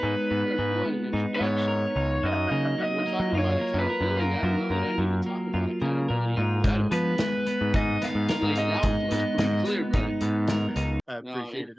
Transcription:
<<
  \new Staff \with { instrumentName = "Overdriven electric guitar" } { \time 4/4 \key gis \dorian \tempo 4 = 109 b'4. r8. r32 b'32 cis''4. | dis''4 dis''4 cis''8. b'8. ais'8~ | ais'4 r2. | r8 b'4. dis''8 eis''4 dis''8~ |
dis''4. r2 r8 | }
  \new Staff \with { instrumentName = "Clean electric guitar" } { \time 4/4 \key gis \dorian <gis b dis' ais'>8 b8 gis8 b8 dis'8 b8 ais'8 dis'8 | fis8 ais8 fis8 ais8 eis'8 ais8 ais'8 eis'8 | fis8 ais8 fis8 ais8 eis'8 ais8 ais'8 eis'8 | gis8 b8 gis8 b8 dis'8 b8 ais'8 dis'8 |
gis8 b8 gis8 b8 dis'8 b8 ais'8 dis'8 | }
  \new Staff \with { instrumentName = "Picked electric bass" } { \clef bass \time 4/4 \key gis \dorian gis,16 r16 gis,16 r16 gis,8 r8 gis,16 r16 gis,4 cis,8 | fis,8 cis8 r8. fis16 fis,8 r16 fis,16 r16 fis,8. | fis,16 r16 fis,16 r16 fis,8 r8 fis,16 r16 cis8 ais,8 gis,8 | gis,8 eis8 r8. gis,16 gis,8 r16 gis,16 r16 gis,8. |
gis,16 r16 gis,16 r16 gis,8 r8 gis,16 r16 gis,4 cis,8 | }
  \new DrumStaff \with { instrumentName = "Drums" } \drummode { \time 4/4 r4 r4 r4 r4 | r4 r4 r4 r4 | r4 r4 r4 r4 | <hh bd>8 hh8 <hh sn>8 hh8 <hh bd>8 <hh sn>8 <hh sn>8 hh8 |
<hh bd>8 hh8 <hh sn>8 hh8 <hh bd>8 hh8 <hh sn>8 hh8 | }
>>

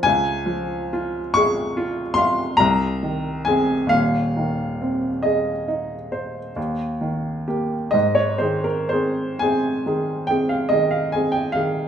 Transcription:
\new Staff \with { instrumentName = "Upright piano" } { \time 9/8 \key aes \major \tempo 4. = 45 << { aes''4. des'''4 c'''8 bes''4 aes''8 | f''4. ees''2~ ees''8 r8 | ees''16 des''16 c''16 bes'16 c''8 aes''4 g''16 f''16 ees''16 f''16 aes''16 g''16 f''8 | } \\ { des,8 f8 f'8 aes'8 f'8 f''8 c,8 ees8 <c' aes'>8 | <ees,, ees,>8 ees8 c'8 aes'8 ees'8 c''8 ees,8 ees8 <bes g'>8 | aes,8 <ees aes'>8 <c' aes'>8 <c' aes'>8 <ees aes'>8 <c' aes'>8 <ees aes'>8 <c' aes'>8 <ees aes'>8 | } >> }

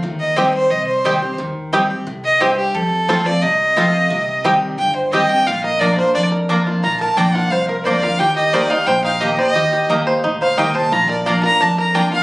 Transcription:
<<
  \new Staff \with { instrumentName = "Fiddle" } { \time 4/4 \key bes \major \tempo 4 = 176 r8 ees''8 c''8 c''8 ees''8 c''4. | r2 r8 ees''8 c''8 g'8 | a'4. d''8 ees''2~ | ees''4 r4 g''8 c''8 ees''8 g''8 |
f''8 ees''8 d''8 c''8 d''8 r4. | bes''8 a''8 g''8 fis''8 f''8 bes'8 d''8 f''8 | g''8 ees''8 d''8 f''8 g''8 f''8 ees''8 ees''8~ | ees''4 r4. f''8 g''8 a''8 |
bes''8 d''8 f''8 bes''8 a''8 bes''8 g''8 f''8 | }
  \new Staff \with { instrumentName = "Mandolin" } { \time 4/4 \key bes \major r4 <c' g' ees'' g''>16 r4. r16 <c' g' ees'' g''>16 r8. | r4 <c' g' ees'' g''>16 r4. r16 <c' g' ees'' g''>16 r8. | r4 <c' f' c'' a''>16 r4. r16 <c' f' c'' a''>16 r8. | r4 <c' g' ees'' g''>16 r4. r16 <c' g' ees'' g''>16 r8. |
r4 <bes f' d'' bes''>16 r4. r16 <bes f' d'' bes''>16 r8. | r4 <bes f' d'' bes''>16 r4. r16 <bes f' d'' bes''>16 r8. | r4 <bes g' ees'' bes''>16 r4. r16 <bes g' ees'' bes''>16 r8. | r4 <bes g' ees'' bes''>16 r4. r16 <bes g' ees'' bes''>16 r8. |
r4 <bes f' d'' bes''>16 r4. r16 <bes f' d'' bes''>16 r8. | }
  \new Staff \with { instrumentName = "Five-string banjo" } { \time 4/4 \key bes \major r4 <c' g'>8 r4. <c' g'>8 r8 | r4 <c' g'>8 r4. <c' g'>8 r8 | r4 <c' f' a'>8 r4. <c' f' a'>8 r8 | r4 <c' g'>8 r4. <c' g'>8 r8 |
f'8 bes'8 d'8 bes'8 d'8 bes'8 d'8 f'8 | f'8 bes'8 d'8 f'8 c''8 bes'8 c''8 bes'8 | g'8 g'8 c''8 ees'8 c''8 ees'8 g'8 c''8 | g'8 g'8 ees'8 c''8 ees'8 c''8 ees'8 c''8 |
f'8 bes'8 d'8 bes'8 d'8 bes'8 d'8 f'8 | }
  \new Staff \with { instrumentName = "Steel-string acoustic guitar" } { \time 4/4 \key bes \major << { r4 <ees g c' g'>4 r4 <ees g c' g'>8 <c' g'>8 | r4 <ees g c' g'>8 <c' g'>8 r2 | r4 <f a c' f'>8 <c' f'>8 r4 <f a c' f'>4 | r4 <ees g c' g'>4 r4 <ees g c' g'>8 <c' g'>8 |
r4 <f bes d' f'>8 <d' f'>8 r4 <f bes d' f'>4 | r4 <f bes d' f'>4 r4 <f bes d' f'>8 <d' f'>8 | r4 <ees bes ees' g'>8 <ees' g'>8 r4 <ees bes ees' g'>8 <ees' g'>8 | r4 <ees bes ees' g'>4 r4 <ees bes ees' g'>4 |
r4 <f bes d' f'>8 <d' f'>8 r4 <f bes d' f'>4 | } \\ { ees2 g2 | ees2 a,4 g,4 | f,2 c2 | c2 g,2 |
bes,2 f,2 | bes,2 f,2 | ees2 bes,2 | ees2 bes,2 |
bes,2 f,2 | } >> }
  \new Staff \with { instrumentName = "Upright bass" } { \clef bass \time 4/4 \key bes \major ees,2 c2 | ees,2 c2 | f,2 c,2 | c,2 g,,2 |
bes,,2 f,2 | bes,,4 bes,,4 c,4 d,4 | ees,2 bes,,2 | ees,2 d,4 c,4 |
bes,,2 f,2 | }
>>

